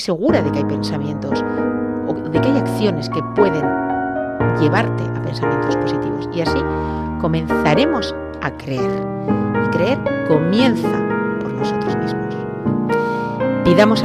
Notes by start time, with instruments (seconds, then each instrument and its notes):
0.29 grand piano G#1 G#2 B3 D#4 G#4 A#4
1.31 grand piano B3 D#4 G#4 A#4
1.57 grand piano A#3 D#4 G#4 A#4
1.63 grand piano B3
2.35 grand piano A#1 A#2 C#4 E4 F#4 A#4
3.12 grand piano C#6
3.37 grand piano C#4 E4 F#4 A#4 A#5
3.62 grand piano C#4 E4 F#4 A#4 F#5
3.90 grand piano F#5
4.16 grand piano D#5
4.40 grand piano A#1 A#2 D4 F4 G#4 A#4
5.43 grand piano D4 F4 G#4 A#4
5.68 grand piano D4 F4 G#4 C5
6.46 grand piano D#2 D#3 A#3 D#4 G4 A#4
7.49 grand piano A#3 D#4 G4 A#4
7.75 grand piano A#3 D#4 G4 C#5
8.53 analog synth pad B2 D#3 D#4 A#4
8.77 grand piano G3 G4
9.28 grand piano G#2 D#3 G#3 B3 G#4
9.54 grand piano A#3 A#4
10.06 grand piano C#4 C#5
10.32 grand piano B3 B4
10.58 grand piano A#2 E3 A#3 A#4, analog synth pad C#3 F#3 E4
10.84 grand piano G#3 G#4
11.10 grand piano A#3 A#4
11.61 grand piano G#3 G#4
11.87 grand piano A#2 E3 F#3 A#3 F#4
12.64 grand piano A#2 D3 G#3, analog synth pad A#2 F3 G#3 D4
12.89 grand piano A#3 A#4
13.40 grand piano C4 C5
13.66 grand piano C4 C5
13.93 grand piano A#2 D3 G#3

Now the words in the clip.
segura de que hay pensamientos o de que hay acciones que pueden llevarte a pensamientos positivos. Y así comenzaremos a creer. Y creer comienza por nosotros mismos. Pidamos